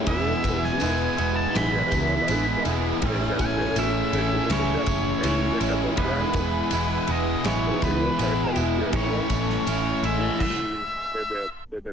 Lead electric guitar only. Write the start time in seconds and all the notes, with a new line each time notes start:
0.08 E5
0.65 G#5
1.36 A5
1.56 B5
3.41 G#5
3.80 E5
4.52 C#5
5.98 B4
7.11 D#5
7.45 C#5
7.85 B4
8.96 C#5
10.05 E5
10.42 E5